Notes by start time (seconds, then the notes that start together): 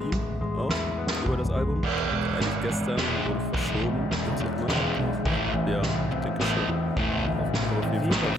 Already playing: E3 G#3 B3 E4
0.12 A1 A2, kick, closed hi-hat
0.41 A1 G#3
0.69 E2 E4, snare
0.98 B3
1.07 snare
1.26 F1 E3, kick
1.45 floor tom
1.55 G#3
1.83 E1 E2 E3 G#3 B3, kick, crash
2.12 E1 B2 E3 G#3
2.40 G#1 E3 G#3, snare, ride
2.69 E3 G#3 D4
2.97 E1 E3 G#3 B3, snare, ride
3.26 B1 E3 G#3 D4
3.53 B1 E2 E3 G#3 B3, kick, ride
3.83 A1 B2 E3 G#3, ride
4.11 E1 E3 G#3, snare, ride
4.40 E2 E3 G#3 D4
4.68 E1 E3 G#3 B3, snare, ride
4.97 B1 E3 G#3 D4
5.25 A1 A2 E3 A3, kick, ride
5.54 A1 A2 E3
5.82 C2 A2 E3, snare, ride
6.11 A2 E3 C4
6.39 A1 A2 E3 A3 B3, snare, ride
6.68 E2 A2 E3 C4
6.96 E1 A2 E3 A3, kick, ride
7.25 D2 A2 E3, ride
7.54 A1 A2 E3, snare, ride
7.82 A2 E3 C4
8.11 A1 A2 E3 A3 B3, snare, ride